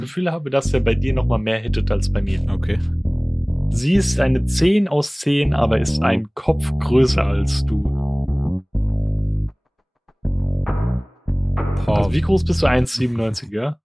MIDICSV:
0, 0, Header, 1, 3, 480
1, 0, Start_track
1, 0, Tempo, 600000
1, 145, Time_signature, 4, 2, 24, 8
1, 10278, End_track
2, 0, Start_track
2, 0, Title_t, "Fretless electric bass"
2, 0, Program_c, 0, 35
2, 520, Note_on_c, 0, 30, 85
2, 834, Note_off_c, 0, 30, 0
2, 862, Note_on_c, 0, 30, 80
2, 999, Note_off_c, 0, 30, 0
2, 999, Note_on_c, 0, 35, 67
2, 1084, Note_off_c, 0, 35, 0
2, 1342, Note_on_c, 0, 30, 71
2, 1793, Note_off_c, 0, 30, 0
2, 1822, Note_on_c, 0, 28, 64
2, 2399, Note_off_c, 0, 28, 0
2, 2439, Note_on_c, 0, 28, 85
2, 2753, Note_off_c, 0, 28, 0
2, 2782, Note_on_c, 0, 28, 76
2, 2918, Note_off_c, 0, 28, 0
2, 2918, Note_on_c, 0, 32, 67
2, 3004, Note_off_c, 0, 32, 0
2, 3159, Note_on_c, 0, 35, 81
2, 3713, Note_off_c, 0, 35, 0
2, 4359, Note_on_c, 0, 38, 93
2, 4673, Note_off_c, 0, 38, 0
2, 4704, Note_on_c, 0, 38, 86
2, 4840, Note_off_c, 0, 38, 0
2, 4840, Note_on_c, 0, 42, 70
2, 4925, Note_off_c, 0, 42, 0
2, 5183, Note_on_c, 0, 38, 74
2, 5633, Note_off_c, 0, 38, 0
2, 5665, Note_on_c, 0, 37, 71
2, 6240, Note_off_c, 0, 37, 0
2, 6280, Note_on_c, 0, 37, 86
2, 6594, Note_off_c, 0, 37, 0
2, 6623, Note_on_c, 0, 37, 81
2, 6759, Note_on_c, 0, 42, 64
2, 6771, Note_off_c, 0, 37, 0
2, 6845, Note_off_c, 0, 42, 0
2, 6996, Note_on_c, 0, 32, 80
2, 7552, Note_off_c, 0, 32, 0
2, 8198, Note_on_c, 0, 30, 89
2, 8512, Note_off_c, 0, 30, 0
2, 8542, Note_on_c, 0, 30, 84
2, 8677, Note_off_c, 0, 30, 0
2, 8677, Note_on_c, 0, 35, 72
2, 8764, Note_off_c, 0, 35, 0
2, 9021, Note_on_c, 0, 30, 74
2, 9472, Note_off_c, 0, 30, 0
2, 9501, Note_on_c, 0, 28, 74
2, 10079, Note_off_c, 0, 28, 0
2, 10118, Note_on_c, 0, 28, 91
2, 10278, Note_off_c, 0, 28, 0
2, 10278, End_track
3, 0, Start_track
3, 0, Title_t, "Drums"
3, 148, Note_on_c, 9, 82, 35
3, 228, Note_off_c, 9, 82, 0
3, 284, Note_on_c, 9, 82, 18
3, 364, Note_off_c, 9, 82, 0
3, 389, Note_on_c, 9, 82, 62
3, 469, Note_off_c, 9, 82, 0
3, 525, Note_on_c, 9, 82, 29
3, 605, Note_off_c, 9, 82, 0
3, 628, Note_on_c, 9, 82, 37
3, 708, Note_off_c, 9, 82, 0
3, 766, Note_on_c, 9, 82, 18
3, 846, Note_off_c, 9, 82, 0
3, 869, Note_on_c, 9, 82, 63
3, 949, Note_off_c, 9, 82, 0
3, 1006, Note_on_c, 9, 82, 28
3, 1086, Note_off_c, 9, 82, 0
3, 1108, Note_on_c, 9, 82, 40
3, 1188, Note_off_c, 9, 82, 0
3, 1246, Note_on_c, 9, 82, 20
3, 1326, Note_off_c, 9, 82, 0
3, 1349, Note_on_c, 9, 82, 62
3, 1429, Note_off_c, 9, 82, 0
3, 1484, Note_on_c, 9, 82, 28
3, 1564, Note_off_c, 9, 82, 0
3, 1590, Note_on_c, 9, 82, 38
3, 1670, Note_off_c, 9, 82, 0
3, 1726, Note_on_c, 9, 82, 18
3, 1806, Note_off_c, 9, 82, 0
3, 1828, Note_on_c, 9, 82, 66
3, 1908, Note_off_c, 9, 82, 0
3, 1967, Note_on_c, 9, 82, 29
3, 2047, Note_off_c, 9, 82, 0
3, 2073, Note_on_c, 9, 82, 38
3, 2153, Note_off_c, 9, 82, 0
3, 2205, Note_on_c, 9, 82, 19
3, 2285, Note_off_c, 9, 82, 0
3, 2310, Note_on_c, 9, 82, 70
3, 2390, Note_off_c, 9, 82, 0
3, 2446, Note_on_c, 9, 82, 30
3, 2526, Note_off_c, 9, 82, 0
3, 2550, Note_on_c, 9, 82, 39
3, 2630, Note_off_c, 9, 82, 0
3, 2687, Note_on_c, 9, 82, 19
3, 2767, Note_off_c, 9, 82, 0
3, 2790, Note_on_c, 9, 82, 68
3, 2870, Note_off_c, 9, 82, 0
3, 2925, Note_on_c, 9, 82, 31
3, 3005, Note_off_c, 9, 82, 0
3, 3029, Note_on_c, 9, 82, 43
3, 3109, Note_off_c, 9, 82, 0
3, 3167, Note_on_c, 9, 82, 19
3, 3247, Note_off_c, 9, 82, 0
3, 3271, Note_on_c, 9, 82, 62
3, 3351, Note_off_c, 9, 82, 0
3, 3407, Note_on_c, 9, 82, 29
3, 3487, Note_off_c, 9, 82, 0
3, 3512, Note_on_c, 9, 82, 41
3, 3592, Note_off_c, 9, 82, 0
3, 3646, Note_on_c, 9, 82, 18
3, 3726, Note_off_c, 9, 82, 0
3, 3748, Note_on_c, 9, 82, 63
3, 3828, Note_off_c, 9, 82, 0
3, 3886, Note_on_c, 9, 82, 28
3, 3966, Note_off_c, 9, 82, 0
3, 3991, Note_on_c, 9, 82, 39
3, 4071, Note_off_c, 9, 82, 0
3, 4127, Note_on_c, 9, 82, 21
3, 4207, Note_off_c, 9, 82, 0
3, 4231, Note_on_c, 9, 82, 67
3, 4311, Note_off_c, 9, 82, 0
3, 4368, Note_on_c, 9, 82, 30
3, 4448, Note_off_c, 9, 82, 0
3, 4471, Note_on_c, 9, 82, 40
3, 4551, Note_off_c, 9, 82, 0
3, 4606, Note_on_c, 9, 82, 20
3, 4686, Note_off_c, 9, 82, 0
3, 4709, Note_on_c, 9, 82, 73
3, 4789, Note_off_c, 9, 82, 0
3, 4846, Note_on_c, 9, 82, 31
3, 4926, Note_off_c, 9, 82, 0
3, 4950, Note_on_c, 9, 82, 43
3, 5030, Note_off_c, 9, 82, 0
3, 5085, Note_on_c, 9, 82, 20
3, 5165, Note_off_c, 9, 82, 0
3, 5189, Note_on_c, 9, 82, 70
3, 5269, Note_off_c, 9, 82, 0
3, 5324, Note_on_c, 9, 82, 30
3, 5404, Note_off_c, 9, 82, 0
3, 5427, Note_on_c, 9, 82, 43
3, 5507, Note_off_c, 9, 82, 0
3, 5563, Note_on_c, 9, 82, 19
3, 5643, Note_off_c, 9, 82, 0
3, 5666, Note_on_c, 9, 82, 74
3, 5746, Note_off_c, 9, 82, 0
3, 5803, Note_on_c, 9, 82, 30
3, 5883, Note_off_c, 9, 82, 0
3, 5906, Note_on_c, 9, 82, 39
3, 5986, Note_off_c, 9, 82, 0
3, 6042, Note_on_c, 9, 82, 20
3, 6122, Note_off_c, 9, 82, 0
3, 6144, Note_on_c, 9, 82, 72
3, 6224, Note_off_c, 9, 82, 0
3, 6281, Note_on_c, 9, 82, 33
3, 6361, Note_off_c, 9, 82, 0
3, 6386, Note_on_c, 9, 82, 37
3, 6466, Note_off_c, 9, 82, 0
3, 6521, Note_on_c, 9, 82, 20
3, 6601, Note_off_c, 9, 82, 0
3, 6624, Note_on_c, 9, 82, 69
3, 6704, Note_off_c, 9, 82, 0
3, 6763, Note_on_c, 9, 82, 31
3, 6843, Note_off_c, 9, 82, 0
3, 6866, Note_on_c, 9, 82, 44
3, 6946, Note_off_c, 9, 82, 0
3, 7002, Note_on_c, 9, 82, 21
3, 7082, Note_off_c, 9, 82, 0
3, 7105, Note_on_c, 9, 82, 65
3, 7185, Note_off_c, 9, 82, 0
3, 7242, Note_on_c, 9, 82, 30
3, 7322, Note_off_c, 9, 82, 0
3, 7346, Note_on_c, 9, 82, 40
3, 7426, Note_off_c, 9, 82, 0
3, 7483, Note_on_c, 9, 82, 19
3, 7563, Note_off_c, 9, 82, 0
3, 7585, Note_on_c, 9, 82, 74
3, 7665, Note_off_c, 9, 82, 0
3, 7720, Note_on_c, 9, 82, 27
3, 7800, Note_off_c, 9, 82, 0
3, 7826, Note_on_c, 9, 82, 38
3, 7906, Note_off_c, 9, 82, 0
3, 7961, Note_on_c, 9, 82, 20
3, 8041, Note_off_c, 9, 82, 0
3, 8066, Note_on_c, 9, 82, 69
3, 8146, Note_off_c, 9, 82, 0
3, 8201, Note_on_c, 9, 82, 31
3, 8281, Note_off_c, 9, 82, 0
3, 8305, Note_on_c, 9, 82, 37
3, 8385, Note_off_c, 9, 82, 0
3, 8442, Note_on_c, 9, 82, 18
3, 8522, Note_off_c, 9, 82, 0
3, 8542, Note_on_c, 9, 39, 65
3, 8544, Note_on_c, 9, 82, 70
3, 8622, Note_off_c, 9, 39, 0
3, 8624, Note_off_c, 9, 82, 0
3, 8680, Note_on_c, 9, 82, 30
3, 8760, Note_off_c, 9, 82, 0
3, 8785, Note_on_c, 9, 82, 39
3, 8865, Note_off_c, 9, 82, 0
3, 8923, Note_on_c, 9, 82, 20
3, 9003, Note_off_c, 9, 82, 0
3, 9025, Note_on_c, 9, 82, 67
3, 9105, Note_off_c, 9, 82, 0
3, 9161, Note_on_c, 9, 82, 30
3, 9241, Note_off_c, 9, 82, 0
3, 9266, Note_on_c, 9, 39, 71
3, 9268, Note_on_c, 9, 82, 37
3, 9346, Note_off_c, 9, 39, 0
3, 9348, Note_off_c, 9, 82, 0
3, 9403, Note_on_c, 9, 82, 19
3, 9483, Note_off_c, 9, 82, 0
3, 9505, Note_on_c, 9, 64, 53
3, 9507, Note_on_c, 9, 82, 69
3, 9585, Note_off_c, 9, 64, 0
3, 9587, Note_off_c, 9, 82, 0
3, 9644, Note_on_c, 9, 82, 30
3, 9724, Note_off_c, 9, 82, 0
3, 9747, Note_on_c, 9, 82, 36
3, 9827, Note_off_c, 9, 82, 0
3, 9885, Note_on_c, 9, 82, 20
3, 9965, Note_off_c, 9, 82, 0
3, 9988, Note_on_c, 9, 82, 64
3, 10068, Note_off_c, 9, 82, 0
3, 10125, Note_on_c, 9, 82, 30
3, 10205, Note_off_c, 9, 82, 0
3, 10229, Note_on_c, 9, 82, 37
3, 10278, Note_off_c, 9, 82, 0
3, 10278, End_track
0, 0, End_of_file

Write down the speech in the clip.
Gefühl habe, dass er bei dir noch mal mehr hittet als bei mir. Okay. Sie ist eine 10 aus 10, aber ist ein Kopf größer als du. Boah, Also wie groß bist du? 1,97, ja?